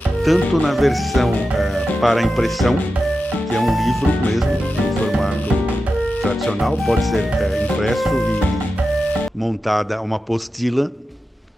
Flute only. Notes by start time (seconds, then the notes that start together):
0.10 A#4
0.63 D5
0.81 F#5
0.98 G5
1.34 D#5
1.51 D5
1.70 D5
1.88 C5
2.06 C5
2.97 D5
3.51 A5
4.42 D5
4.60 C5
4.74 D#5
4.78 D5
4.95 D5
5.88 A#4
6.42 D5
6.60 F#5
6.79 G5
7.15 D#5
7.33 D5
7.50 D5
7.69 C5
7.87 C5
8.78 D5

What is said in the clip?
tanto na versão uh, para impressão, que é um livro mesmo, em formato tradicional, pode ser uh, impresso e, e montada uma apostila